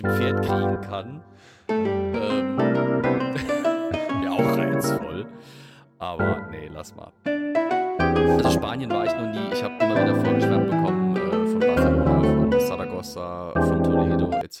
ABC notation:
X:1
M:4/4
L:1/8
Q:"Swing" 1/4=133
K:Ephr
V:1 name="Hollow-body jazz guitar"
z6 z [A,A] | [G,G] [_B,_B] [Cc] [A,A] [B,B] [=B,=B] [Cc] [Dd] | [Ee] [_E_e] [^C^c] [^A,^A]4- [A,A] | z8 |
[Dd] [Ee] [^F^f] [Gg] [^G^g]3 [=F=f] | [Ee] [G,G] [B,B] [Ee] [Dd] [B,B] [G,G] [E,E] | [^F,^F] [G,G] [A,A] [B,B] [Cc] [E,E] [A,A] [B,B]- | [B,B] z6 f |]
V:2 name="Tonewheel organ"
[G,,G,B,FA]2 [G,,G,B,FG] z4 z | z3 [C,G,DE_B]2 [C,G,DEc] z2 | z3 [^C,G,^A,E^c]2 [C,G,A,E^A] z2 | z3 [G,,G,A,FB] z4 |
z3 [E,,E,CDG_A]2 [E,,E,G,^B,D^G] z2 | z4 [A,,E,B,CG]3 z | z4 [_E,,_E,G,^CF] [D,,D,^F,=C=E]2 z | z4 [E,,E,^G,^B,D=G]3 z |]